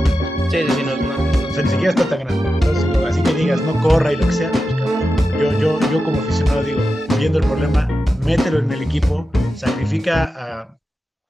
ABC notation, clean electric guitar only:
X:1
M:4/4
L:1/16
Q:1/4=94
K:Bbdor
V:1 name="Clean electric guitar"
z [B,FGd] z2 [B,FGd] z [B,FGd] z3 [B,FGd] z [B,FGd] z2 [B,FGd] | z [=A,E^Gc] z2 [A,EGc] z [A,EGc] z3 [A,EGc] [A,EGc] [A,EGc] z2 [A,EGc] | z [=A,E^Gc] z2 [A,EGc] z [A,EGc] z3 [A,EGc] z [A,EGc] z2 [A,EGc] | z [A,DFB] z2 [A,DFB] z [A,DFB] z3 [A,DFB] z [A,DFB] z2 [A,DFB] |]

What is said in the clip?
menos. Sí, sí, sí, no, o sea, ni siquiera está tan grande. Entonces digo, así que digas, no corra y lo que sea, pues cabrón. Yo, yo, yo como aficionado digo, viendo el problema, mételo en el equipo, sacrifica a